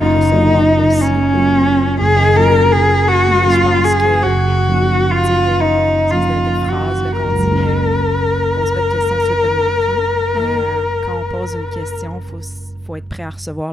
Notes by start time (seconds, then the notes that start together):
Already playing: F#3 A#3 C#4 F4
0.00 F#1 D#4
0.32 F#3 A#3 C#4 F4
1.01 C#4
1.34 F#3 A#3 C#4 F4
2.01 F#1 G#4
2.36 F#3 A#3 C#4 F4 A#4
2.72 G#4
3.08 F#4
3.45 F#3 A#3 C#4 F4
3.84 G#4
4.24 F#1 F#4
4.68 F3 A#3 C#4 D#4
5.11 F4
5.61 D#4
6.11 F3 A#3 C#4 D#4 F4
6.69 F#4
7.22 F#1 A#4
7.30 C#2
7.36 F#3
7.41 G#3
7.47 A#3
7.52 C#4